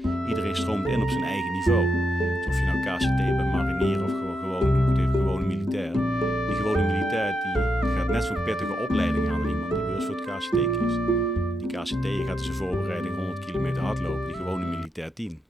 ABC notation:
X:1
M:11/8
L:1/16
Q:1/4=111
K:Cmix
V:1 name="Oboe"
e6 b6 a6 a4 | g4 f2 e12- e2 z2 | d6 g6 f2 d2 f2 d4 | d3 c d2 e3 d c2 d8 z2 |
c6 d6 d6 e4 |]
V:2 name="Kalimba"
C2 A2 C2 A2 C4 F2 C2 A4 C2 | C2 G2 C2 G2 C4 G2 C2 G4 C2 | C2 A2 D2 A2 D4 A2 C2 A4 D2 | C2 A2 D2 A2 C4 F2 B,2 F4 C2 |
C2 G2 C2 G2 C4 G2 C2 G4 C2 |]
V:3 name="Upright bass" clef=bass
F,,6 C,,2 z4 F,,6 C,,2 z2 | C,,6 G,,2 z4 C,,6 G,,2 z2 | B,,,6 F,,2 z4 B,,,6 F,,2 z2 | D,,6 A,,,2 z4 B,,,6 F,,2 z2 |
C,,6 G,,6 C,,6 F,,4 |]